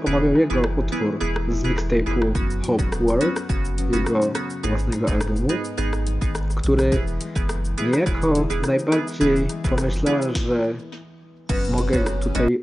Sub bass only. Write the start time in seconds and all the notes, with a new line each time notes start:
0.06 E1
0.50 F#1
1.21 E1
1.64 E1
2.06 F#1
2.35 F#1
2.79 E1
3.49 F#1
3.93 F#1
4.64 G#1
5.07 F#1
5.78 G#1
6.22 G#1
6.64 A#1
6.92 E1
7.36 F#1
8.07 E1
8.50 E1
9.21 E1
9.64 F#1
11.49 F#1
11.93 F#1
12.35 G#1